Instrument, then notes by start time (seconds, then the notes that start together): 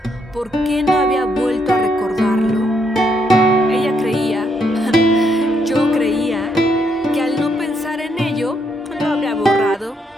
nylon-string guitar
0.05 B2
0.53 D4
0.87 D3 F#4
1.36 D4
1.68 F#2 F#4
2.18 A3
2.49 D3
2.96 F#4 A4
3.30 B2 D3 A3 D4 F#4
4.13 D3 D4
4.61 A3
4.93 F#2 E4
5.41 D4
5.74 D3 D4
6.55 E2 E4
7.04 D4
7.37 E3 D4
8.19 B2 D4
9.00 E3 D4
9.45 G4